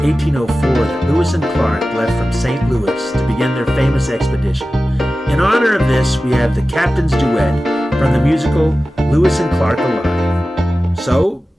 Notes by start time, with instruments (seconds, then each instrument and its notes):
Already playing: fingered electric bass D2, grand piano A#3 D4 F4 A4, clean electric guitar A#3
0.09 muted clean electric guitar stroke
0.22 synth arpeggio sound D4
0.36 synth arpeggio sound A#3, muted clean electric guitar stroke
0.48 fingered electric bass D2, synth arpeggio sound A3, clean electric guitar A#3 D4 A4
0.62 synth arpeggio sound F3, grand piano A#3 D4 F4 A4, muted clean electric guitar stroke
0.75 grand piano C4 D#4 F4 A4, clean electric guitar C4 D#4 A4, synth arpeggio sound D#5
0.89 synth arpeggio sound C5, muted clean electric guitar stroke
1.02 fingered electric bass F2, synth arpeggio sound A4, muted clean electric guitar stroke
1.15 clean electric guitar C4 D#4 A4
1.28 synth arpeggio sound D#4, muted clean electric guitar stroke
1.42 grand piano C4 D#4 F4 A4, synth arpeggio sound C4, clean electric guitar C4 D#4 A4
1.54 fingered electric bass D#2, clean electric guitar C4 D#4 A4, grand piano C4 D#4 F4 A4
1.69 synth arpeggio sound F3, muted clean electric guitar stroke
1.81 grand piano A#3 D4 F4 A#4, synth arpeggio sound F6, muted clean electric guitar stroke
1.95 synth arpeggio sound D6, muted clean electric guitar stroke
2.08 fingered electric bass A#1, clean electric guitar D4 F4 A#4, synth arpeggio sound A#5
2.22 muted clean electric guitar stroke
2.34 synth arpeggio sound F4, muted clean electric guitar stroke
2.48 synth arpeggio sound D4, clean electric guitar D4 F4 A#4
2.61 fingered electric bass A#1, synth arpeggio sound A#3, muted clean electric guitar stroke
2.75 synth arpeggio sound F3, muted clean electric guitar stroke
2.87 grand piano C4 D#4 G4 A#4, clean electric guitar D#4 G4 A#4
3.14 fingered electric bass C2, clean electric guitar D#4 G4 A#4
3.28 clean electric guitar D#4 G4 A#4
3.40 grand piano C4 D#4 G4 A#4, clean electric guitar D#4 G4 A#4
3.55 muted clean electric guitar stroke
3.67 fingered electric bass C2, grand piano C4 D#4 G4 A#4, muted clean electric guitar stroke
3.81 clean electric guitar D#4 G4 A#4
3.94 muted clean electric guitar stroke
4.08 muted clean electric guitar stroke
4.20 fingered electric bass C2, clean electric guitar D#4 G4 A#4
4.34 muted clean electric guitar stroke
4.47 muted clean electric guitar stroke
4.61 clean electric guitar D#4 G4 A#4
4.73 fingered electric bass C2, clean electric guitar D#4 G4 A#4
4.87 muted clean electric guitar stroke
4.99 grand piano C4 D#4 G4 A#4, clean electric guitar D#4 G4 A#4
5.26 fingered electric bass C2, clean electric guitar D#4 G4 A#4
5.40 clean electric guitar D#4 G4 A#4
5.53 grand piano C4 D#4 G4 A#4, clean electric guitar D#4 G4 A#4
5.67 muted clean electric guitar stroke
5.79 fingered electric bass C2, grand piano C4 D#4 G4 C5, muted clean electric guitar stroke
5.93 clean electric guitar D#4 G4 A#4
6.06 muted clean electric guitar stroke
6.20 muted clean electric guitar stroke
6.32 fingered electric bass C2, clean electric guitar D#4 G4 A#4
6.47 muted clean electric guitar stroke
6.59 muted clean electric guitar stroke
6.73 clean electric guitar D#4 G4 A#4
6.85 fingered electric bass C2, clean electric guitar D#4 G4 A#4
7.00 muted clean electric guitar stroke
7.12 grand piano A#3 D4 F4 A4, clean electric guitar D4 F4 A4
7.38 fingered electric bass D2, clean electric guitar D4 F4 A4
7.53 clean electric guitar D4 F4 A4
7.65 grand piano A#3 D4 F4 A4, clean electric guitar D4 F4 A4
7.79 muted clean electric guitar stroke
7.92 fingered electric bass D2, grand piano A#3 D4 F4 C5, muted clean electric guitar stroke
8.06 clean electric guitar D4 F4 A4
8.18 muted clean electric guitar stroke
8.32 muted clean electric guitar stroke
8.45 fingered electric bass D2, clean electric guitar D4 F4 A4
8.59 muted clean electric guitar stroke
8.71 muted clean electric guitar stroke
8.86 muted clean electric guitar stroke
8.98 fingered electric bass D2, clean electric guitar D4 F4 A4
9.12 muted clean electric guitar stroke
9.24 grand piano C4 D#4 F4 A4, clean electric guitar C4 D#4 A4
9.51 fingered electric bass F2, clean electric guitar C4 D#4 A4
9.65 clean electric guitar C4 D#4 A4
9.77 grand piano C4 D#4 F4 A4, clean electric guitar C4 D#4 A4
9.92 muted clean electric guitar stroke
10.04 fingered electric bass F2, grand piano C4 D#4 F4 A4, muted clean electric guitar stroke
10.18 clean electric guitar C4 D#4 A4
10.31 muted clean electric guitar stroke
10.45 muted clean electric guitar stroke
10.57 fingered electric bass F2, clean electric guitar C4 D#4 A4
10.71 muted clean electric guitar stroke
10.84 muted clean electric guitar stroke
10.98 clean electric guitar C4 D#4 A4
11.10 fingered electric bass F2, clean electric guitar C4 D#4 A4